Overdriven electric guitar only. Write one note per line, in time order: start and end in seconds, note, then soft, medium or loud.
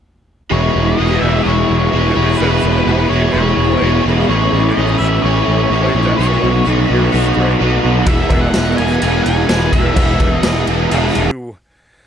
0.50 0.97 E3 medium
0.50 0.98 G#3 medium
0.50 0.99 B3 medium
0.50 1.00 E4 medium
0.98 1.44 E3 medium
0.98 1.24 G#3 medium
0.98 1.23 B3 medium
0.98 1.21 E4 medium
1.21 1.44 G#3 medium
1.21 1.46 B3 medium
1.21 1.47 E4 medium
1.45 1.91 E3 medium
1.45 1.92 G#3 medium
1.45 1.93 B3 medium
1.45 1.94 E4 medium
1.92 2.39 E3 medium
1.92 2.17 G#3 medium
1.92 2.15 B3 medium
1.92 2.15 E4 loud
2.15 2.39 G#3 medium
2.15 2.41 B3 medium
2.15 2.42 E4 medium
2.40 2.87 E3 medium
2.40 2.88 G#3 medium
2.40 2.88 B3 loud
2.40 2.90 E4 loud
2.88 3.34 E3 medium
2.88 3.12 G#3 medium
2.88 3.10 B3 medium
2.88 3.10 E4 medium
3.10 3.34 G#3 medium
3.10 3.35 B3 medium
3.10 3.36 E4 medium
3.34 3.81 E3 medium
3.34 3.82 G#3 medium
3.34 3.83 B3 medium
3.34 3.83 E4 medium
3.82 4.28 E3 medium
3.82 4.07 G#3 medium
3.82 4.06 B3 loud
3.82 4.05 E4 loud
4.06 4.30 G#3 medium
4.06 4.29 B3 medium
4.06 4.28 E4 medium
4.29 5.00 A2 medium
4.29 4.75 E3 loud
4.29 4.76 A3 loud
4.29 4.78 C#4 medium
4.29 4.78 E4 loud
4.76 5.23 E3 medium
4.76 5.02 A3 medium
4.76 5.02 C#4 medium
4.76 4.98 E4 medium
5.00 5.24 A3 medium
5.00 5.26 C#4 medium
5.00 5.26 E4 medium
5.24 5.71 E3 medium
5.24 5.72 A3 medium
5.24 5.73 C#4 medium
5.24 5.73 E4 medium
5.72 6.18 A2 medium
5.72 6.18 E3 loud
5.72 5.97 A3 loud
5.72 5.96 C#4 loud
5.72 5.94 E4 loud
5.95 6.19 A3 medium
5.95 6.20 C#4 medium
5.95 6.17 E4 medium
6.18 6.90 B2 medium
6.18 6.64 F#3 medium
6.18 6.66 B3 loud
6.18 6.66 D#4 loud
6.18 6.67 F#4 loud
6.65 7.10 F#3 medium
6.65 6.91 B3 medium
6.65 6.89 D#4 medium
6.65 6.87 F#4 medium
6.89 7.13 B3 medium
6.89 7.13 D#4 medium
6.89 7.14 F#4 medium
7.12 7.60 F#3 medium
7.12 7.61 B3 medium
7.12 7.61 D#4 medium
7.12 7.62 F#4 medium
7.60 8.06 B2 medium
7.60 8.07 F#3 medium
7.60 7.86 B3 medium
7.60 7.83 D#4 medium
7.60 7.82 F#4 loud
7.83 8.08 B3 medium
7.83 8.07 D#4 medium
7.83 8.06 F#4 medium
8.07 9.47 E2 medium
8.07 8.79 B2 medium
8.07 8.53 E3 medium
8.07 8.55 G#3 medium
8.07 8.55 B3 medium
8.07 8.56 E4 loud
8.54 8.81 E3 medium
8.54 8.80 G#3 medium
8.54 8.79 B3 medium
8.54 8.77 E4 loud
8.78 9.01 E3 medium
8.78 9.01 G#3 medium
8.78 9.02 B3 medium
8.78 9.04 E4 medium
9.01 9.49 E3 medium
9.01 9.49 G#3 medium
9.01 9.49 B3 medium
9.01 9.50 E4 medium
9.48 9.94 E2 medium
9.48 9.96 B2 medium
9.48 9.74 E3 medium
9.48 9.73 G#3 loud
9.48 9.72 B3 medium
9.48 9.72 E4 loud
9.72 9.97 E3 medium
9.72 9.96 G#3 medium
9.72 9.97 B3 medium
9.72 9.98 E4 medium
9.95 10.67 E2 medium
9.95 10.68 B2 medium
9.95 10.43 E3 medium
9.95 10.43 G#3 medium
9.95 10.44 B3 medium
9.95 10.45 E4 loud
10.43 10.69 E3 medium
10.43 10.68 G#3 medium
10.43 10.67 B3 medium
10.43 10.66 E4 medium
10.67 10.90 E3 medium
10.67 10.91 G#3 medium
10.67 10.92 B3 medium
10.67 10.93 E4 medium
10.91 11.31 E3 medium
10.91 11.31 G#3 medium
10.91 11.31 B3 medium
10.91 11.31 E4 medium